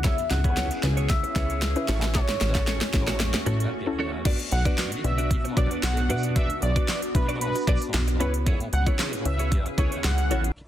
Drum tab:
CC |----------------|----------------|x---------------|----------------|
HH |xxxxxxxxxxxxxxxx|xxxxxxxxxxxx----|xxxxxxxxxxxxxxxx|xxxxxxxxxxxxxxxx|
CP |----------------|----------------|----x-------x---|----x-------x---|
SD |o-o-o-o-o-o-o-oo|oooooooooo------|----o-------o---|----o-------o---|
BD |o--o----o-o-----|o--o--o---------|o--o----o-o-----|o--o--o---o-----|

CC |----------------|
HH |xxxxxxxxxxxxxxxx|
CP |----x-------x---|
SD |----o-------o---|
BD |o--o----o-o-----|